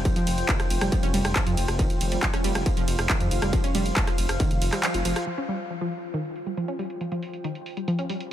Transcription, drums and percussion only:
0.05 kick loud
0.05 closed hi-hat medium
0.05 ride medium
0.16 closed hi-hat medium
0.27 open hi-hat loud
0.27 ride medium
0.38 closed hi-hat medium
0.49 kick loud
0.49 clap loud
0.49 closed hi-hat medium
0.49 ride medium
0.60 cross-stick medium
0.60 closed hi-hat medium
0.70 open hi-hat medium
0.70 ride medium
0.81 cross-stick loud
0.81 closed hi-hat medium
0.92 kick loud
0.92 closed hi-hat medium
0.92 ride medium
1.03 closed hi-hat medium
1.14 open hi-hat loud
1.14 ride medium
1.25 cross-stick loud
1.25 closed hi-hat medium
1.36 kick loud
1.36 clap loud
1.36 closed hi-hat medium
1.36 ride medium
1.47 closed hi-hat medium
1.57 open hi-hat medium
1.57 ride medium
1.68 cross-stick medium
1.68 closed hi-hat soft
1.79 kick loud
1.79 closed hi-hat medium
1.79 ride medium
1.90 closed hi-hat medium
2.01 open hi-hat loud
2.01 ride medium
2.12 closed hi-hat medium
2.23 kick loud
2.23 clap loud
2.23 closed hi-hat medium
2.23 ride medium
2.34 cross-stick medium
2.34 closed hi-hat medium
2.44 open hi-hat medium
2.44 ride medium
2.55 cross-stick loud
2.55 closed hi-hat medium
2.66 kick loud
2.66 closed hi-hat medium
2.66 ride medium
2.77 closed hi-hat medium
2.88 open hi-hat loud
2.88 ride medium
2.99 cross-stick loud
2.99 closed hi-hat medium
3.10 kick loud
3.10 clap loud
3.10 closed hi-hat medium
3.10 ride medium
3.20 closed hi-hat medium
3.31 open hi-hat medium
3.31 ride medium
3.42 cross-stick loud
3.42 closed hi-hat medium
3.53 kick loud
3.53 closed hi-hat medium
3.53 ride medium
3.64 closed hi-hat medium
3.75 open hi-hat loud
3.75 ride medium
3.86 closed hi-hat medium
3.96 kick loud
3.96 clap loud
3.96 closed hi-hat medium
3.96 ride medium
4.07 cross-stick medium
4.07 closed hi-hat medium
4.18 open hi-hat medium
4.18 ride medium
4.29 cross-stick loud
4.29 closed hi-hat medium
4.40 kick loud
4.40 closed hi-hat medium
4.40 ride medium
4.51 closed hi-hat medium
4.62 open hi-hat loud
4.62 ride medium
4.73 cross-stick medium
4.73 clap soft
4.73 closed hi-hat medium
4.83 clap loud
4.83 closed hi-hat medium
4.83 ride medium
4.94 closed hi-hat medium
5.05 open hi-hat loud
5.05 ride medium
5.16 cross-stick medium
5.16 closed hi-hat medium
5.49 open hi-hat loud
5.70 closed hi-hat medium
5.81 closed hi-hat medium
5.92 open hi-hat medium
6.03 closed hi-hat medium
6.14 closed hi-hat medium
6.25 closed hi-hat medium
6.36 open hi-hat loud
6.47 closed hi-hat medium
6.57 closed hi-hat medium
6.68 closed hi-hat medium
6.79 open hi-hat medium
6.90 closed hi-hat medium
7.01 closed hi-hat medium
7.12 closed hi-hat medium
7.23 open hi-hat loud
7.33 closed hi-hat medium
7.44 closed hi-hat medium
7.55 closed hi-hat medium
7.66 open hi-hat medium
7.77 closed hi-hat medium
7.88 closed hi-hat medium
7.99 closed hi-hat medium
8.10 open hi-hat loud
8.20 closed hi-hat medium

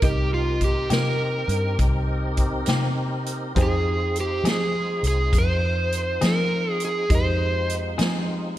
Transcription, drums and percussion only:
0.02 kick medium
0.02 closed hi-hat medium
0.61 kick medium
0.61 closed hi-hat soft
0.90 snare medium
0.90 closed hi-hat medium
1.49 closed hi-hat soft
1.79 kick medium
1.79 closed hi-hat medium
2.37 kick medium
2.37 closed hi-hat soft
2.66 snare medium
2.66 closed hi-hat medium
3.26 closed hi-hat medium
3.56 kick medium
3.56 closed hi-hat medium
4.16 closed hi-hat medium
4.45 snare medium
4.45 closed hi-hat medium
5.04 closed hi-hat medium
5.33 kick medium
5.33 closed hi-hat medium
5.92 closed hi-hat medium
6.21 snare medium
6.21 closed hi-hat medium
6.80 closed hi-hat soft
7.10 kick loud
7.10 closed hi-hat medium
7.70 closed hi-hat medium
7.99 snare loud
7.99 closed hi-hat medium

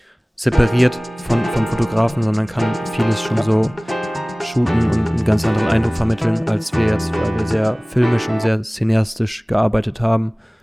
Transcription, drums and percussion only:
0.53 low conga medium
0.53 shaker medium
0.67 shaker soft
0.79 high conga medium
0.79 shaker medium
0.93 shaker medium
1.04 shaker medium
1.18 high conga soft
1.18 shaker soft
1.30 low conga medium
1.30 shaker medium
1.44 high conga medium
1.44 shaker soft
1.56 low conga medium
1.56 shaker medium
1.71 shaker soft
1.82 high conga medium
1.82 shaker medium
1.96 high conga medium
1.96 shaker soft
2.08 low conga medium
2.08 shaker medium
2.22 high conga medium
2.22 shaker soft
2.34 shaker medium
2.48 shaker soft
2.60 low conga medium
2.60 shaker medium
2.74 shaker soft
2.85 high conga medium
2.85 shaker medium
3.00 cross-stick medium
3.00 shaker soft
3.11 shaker medium
3.25 cross-stick loud
3.25 high conga soft
3.25 shaker medium
3.37 cross-stick medium
3.37 low conga medium
3.37 shaker medium
3.51 high conga medium
3.51 shaker soft
3.63 low conga medium
3.63 shaker medium
3.77 cross-stick medium
3.77 shaker soft
3.89 high conga medium
3.89 shaker medium
4.03 high conga medium
4.03 shaker medium
4.15 low conga medium
4.15 shaker medium
4.29 high conga medium
4.29 shaker soft
4.40 cross-stick medium
4.40 shaker medium
4.54 shaker soft
4.66 low conga medium
4.66 shaker medium
4.81 shaker soft
4.92 high conga medium
4.92 shaker medium
5.06 cross-stick medium
5.06 shaker medium
5.18 shaker medium
5.32 cross-stick medium
5.32 high conga soft
5.32 shaker medium
5.44 cross-stick medium
5.44 low conga medium
5.44 shaker medium
5.58 high conga medium
5.58 shaker soft
5.70 low conga medium
5.70 shaker medium
5.84 cross-stick medium
5.84 shaker soft
5.95 high conga medium
5.95 shaker medium
6.10 high conga medium
6.10 shaker medium
6.21 low conga medium
6.21 shaker medium
6.35 high conga medium
6.35 shaker soft
6.47 cross-stick loud
6.47 shaker medium
6.61 shaker soft
6.73 low conga medium
6.73 shaker medium
6.88 shaker medium
6.99 high conga medium
6.99 shaker medium
7.13 cross-stick medium
7.13 shaker medium
7.25 shaker medium
7.39 cross-stick medium
7.39 high conga soft
7.39 shaker medium
7.51 cross-stick loud
7.51 low conga medium
7.51 shaker medium
7.64 high conga medium
7.64 shaker soft

